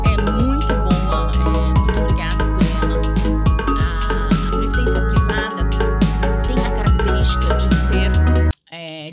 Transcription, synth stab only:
X:1
M:4/4
L:1/16
Q:"Swing 16ths" 1/4=141
K:F#dor
V:1 name="Synth stab"
z2 [G,DB]2 z2 [G,DB] z3 [G,DB]2 z [G,DB] [G,DB] z | z2 [G,DB]2 z2 [G,DB] z3 [G,DB] [G,DB]2 z [G,DB]2 | z2 [F,CA]2 z2 [F,CA] z3 [F,CA]2 z [F,CA] [F,CA] z | z2 [F,CA]2 z2 [F,CA] z3 [F,CA]2 z [F,CA] [F,CA] z |
z2 [B,Fd]2 z2 [B,Fd] z3 [B,Fd]2 z [B,Fd] [B,Fd] z |]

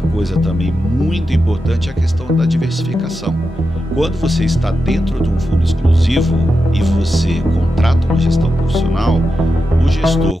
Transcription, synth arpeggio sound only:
X:1
M:4/4
L:1/8
Q:1/4=93
K:Em
V:1 name="Synth arpeggio sound" clef=bass
E,, E, B,, G, E,, E,, E,, E, | B,, G, E,, E,, E,, E, B,, G, | E,, E,, E,, E, B,, G, E,, E,, | E,, E, B,, G, E,, E,, E,, E, |]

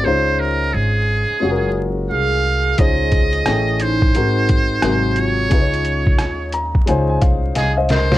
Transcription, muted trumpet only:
X:1
M:4/4
L:1/8
Q:"Swing 16ths" 1/4=88
K:Db
V:1 name="Muted trumpet"
c B A3 z f2 | e3 c4 d- | d3 z3 A c |]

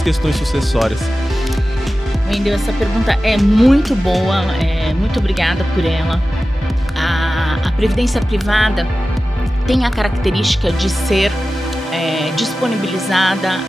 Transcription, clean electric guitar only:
X:1
M:4/4
L:1/16
Q:"Swing 16ths" 1/4=158
K:C
V:1 name="Clean electric guitar"
B3 B3 G4 E3 G3 | G3 G3 E4 D3 E3 | A3 A3 F4 A3 B3 | z16 |
z16 | z16 | z16 | z16 |
z16 |]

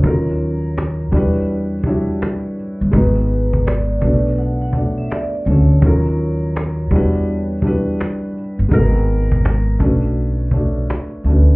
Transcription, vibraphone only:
X:1
M:4/4
L:1/16
Q:"Swing 16ths" 1/4=83
K:G#m
V:1 name="Vibraphone"
c8- c2 z6 | B4 =d4 f f2 e d2 c2- | c8- c2 z6 | z16 |]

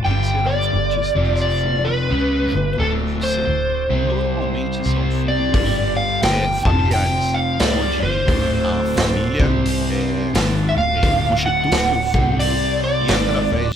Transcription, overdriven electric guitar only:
X:1
M:4/4
L:1/8
Q:"Swing" 1/4=88
K:Clyd
V:1 name="Overdriven electric guitar" clef=bass
[G,,D,G,]2 [G,,D,] [=F,,C,=F,]3 [^C,^G,^C] [=G,,D,] | [D,,A,,D,]2 [D,,A,,] [C,G,C]3 [C,G,C]2 | [G,,D,G,]2 [G,,D,] [=F,,C,=F,]3 [^C,^G,^C] [=G,,D,] | [D,,A,,D,]2 [D,,A,,] [C,G,C]3 [^G,,_E,^G,] [D,,A,,] |
[D,,A,,D,]2 [D,,A,,] [C,G,C]3 [^G,,_E,^G,] [D,,A,,] |]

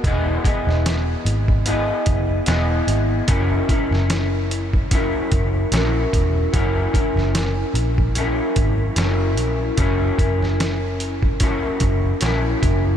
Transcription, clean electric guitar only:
X:1
M:4/4
L:1/8
Q:"Swing 16ths" 1/4=74
K:F#mix
V:1 name="Clean electric guitar"
[E,G,B,EGd] [B,EGd]3 [B,EGd]2 [B,EGd]2 | [F,CEA] [CEA]3 [F,CEA]2 [F,CEA]2 | [F,CEA] [CEA]3 [F,CEA]2 [F,CEA]2 | [F,CEA] [CEA]3 [F,CEA]2 [F,CEA]2 |]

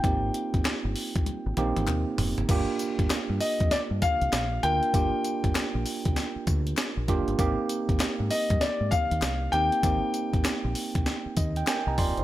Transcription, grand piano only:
X:1
M:4/4
L:1/8
Q:"Swing 16ths" 1/4=98
K:Gphr
V:1 name="Grand piano"
g6 z2 | z3 e d f2 g- | g4- g z3 | z3 e d f2 g- |
g4- g z3 |]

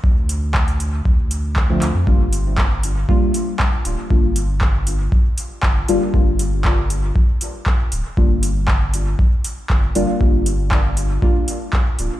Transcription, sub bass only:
X:1
M:4/4
L:1/16
Q:1/4=118
K:Gdor
V:1 name="Sub bass" clef=bass
D,,8 D,,6 D,, F,, | G,,,8 z6 D,,, z | G,,,8 z4 G,,,2 G,,, z | G,,,8 z6 D,,, z |
G,,,8 z4 G,,,2 G,,, z | G,,,8 z6 D,,, z |]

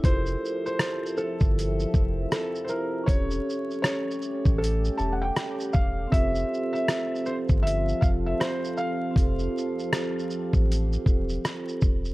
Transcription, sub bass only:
X:1
M:4/4
L:1/16
Q:"Swing 16ths" 1/4=79
K:F
V:1 name="Sub bass" clef=bass
F,,,2 z4 z G,,,3 F,,,2 z4 | E,,,2 z4 z A,,,3 E,,,2 z2 E,,,2 | F,,,2 z4 z G,,,3 F,,,2 z4 | F,,,2 z4 z A,,,3 E,,,2 z2 E,,,2 |]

